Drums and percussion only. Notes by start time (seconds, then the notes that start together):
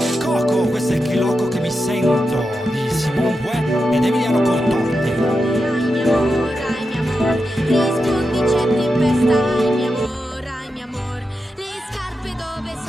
0.01 open hi-hat, cabasa
0.13 closed hi-hat, cabasa
0.26 cabasa
0.51 open hi-hat, cabasa
0.64 high conga, cabasa
0.76 cabasa
0.90 low conga
1.00 open hi-hat, cabasa
1.15 high conga, cabasa
1.27 cabasa
1.52 open hi-hat, high conga, cabasa
1.65 cabasa
1.78 cabasa
1.90 cabasa
2.01 open hi-hat, high conga, cabasa
2.16 cabasa
2.27 cabasa
2.52 open hi-hat, cabasa
2.66 high conga, cabasa
2.78 cabasa
2.91 open hi-hat, low conga
3.03 open hi-hat, cabasa
3.17 high conga, cabasa
3.29 cabasa
3.52 open hi-hat, high conga, low conga, cabasa
3.67 cabasa
3.79 cabasa
3.91 cabasa
4.03 open hi-hat, cabasa
4.16 cabasa
4.28 cabasa
4.53 open hi-hat, cabasa
4.66 high conga, cabasa
4.78 cabasa
4.92 low conga
5.04 open hi-hat, cabasa
5.17 high conga, cabasa
5.30 cabasa
5.55 open hi-hat, high conga, cabasa
5.68 cabasa
5.80 cabasa
5.94 cabasa
6.05 open hi-hat, high conga, cabasa
6.19 cabasa
6.31 cabasa
6.56 open hi-hat, cabasa
6.69 high conga, cabasa
6.82 cabasa
6.94 open hi-hat, low conga
7.07 open hi-hat, cabasa
7.19 high conga, cabasa
7.32 cabasa
7.45 cabasa
7.57 open hi-hat, high conga, low conga, cabasa
7.70 cabasa
7.82 cabasa
7.96 cabasa
8.07 open hi-hat, cabasa
8.21 cabasa
8.33 cabasa
8.58 open hi-hat, cabasa
8.71 high conga, cabasa
8.83 cabasa
8.95 low conga
9.08 open hi-hat, cabasa
9.22 high conga, cabasa
9.34 cabasa
9.58 open hi-hat, high conga, cabasa
9.72 cabasa
9.84 cabasa
9.97 cabasa